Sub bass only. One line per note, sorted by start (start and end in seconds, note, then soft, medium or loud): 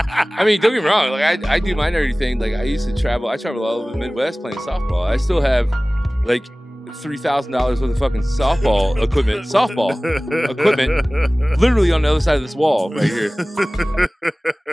1.43 2.93 D#1 medium
2.97 3.15 G#1 medium
4.70 4.87 D#1 medium
4.89 6.01 G#1 medium
6.05 6.22 B1 loud
7.59 9.09 F#1 medium
9.12 9.30 B1 medium
10.86 11.02 F#1 medium
11.04 12.16 B1 medium
12.20 12.38 G#1 medium
13.74 14.06 D#1 medium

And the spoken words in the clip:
I mean, don't get me wrong. Like I, I do my nerdy thing. Like I used to travel. I travel all over the Midwest playing softball. I still have like three thousand dollars worth of fucking softball equipment, softball equipment. literally on the other side of this wall right here.